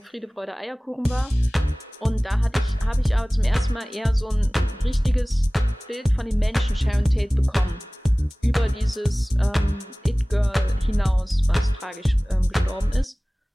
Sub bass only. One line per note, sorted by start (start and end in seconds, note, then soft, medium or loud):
1.05 1.22 A#1 loud
1.30 1.47 A#1 loud
1.55 1.72 D2 loud
2.05 2.22 A#1 loud
2.30 2.47 A1 medium
2.68 2.76 G1 medium
2.80 2.89 D#1 loud
2.93 3.01 E1 medium
3.05 3.22 F1 loud
3.30 3.57 F1 loud
3.55 3.72 G1 loud
4.05 4.22 F1 loud
4.30 4.47 F1 medium
4.56 4.64 F2 loud
4.80 4.89 E1 loud
4.93 5.01 D#1 medium
5.05 5.22 E1 loud
5.30 5.47 E1 loud
5.56 5.72 A1 medium
6.05 6.22 G1 loud
6.30 6.47 E1 medium
6.68 6.76 D1 medium
6.80 6.89 C2 loud
6.93 7.01 B1 medium
7.06 7.22 C2 loud
7.30 7.47 C2 loud
7.55 7.72 G1 loud
8.05 8.14 G1 loud
8.18 8.26 D2 medium
8.43 8.51 C2 medium
8.56 8.72 C2 loud
8.81 8.89 A1 loud
9.06 9.22 A#1 loud
9.31 9.47 A#1 loud
9.55 9.72 D2 loud
10.05 10.22 A#1 loud
10.31 10.47 A1 medium
10.68 10.76 G1 medium
10.81 10.89 D#1 medium
10.93 11.01 E1 medium
11.06 11.22 F1 loud
11.30 11.57 F1 loud
11.55 11.72 G1 loud
12.05 12.22 F1 loud
12.30 12.47 F1 medium
12.56 12.64 F2 loud
12.80 12.89 E1 medium
12.93 13.01 D#1 medium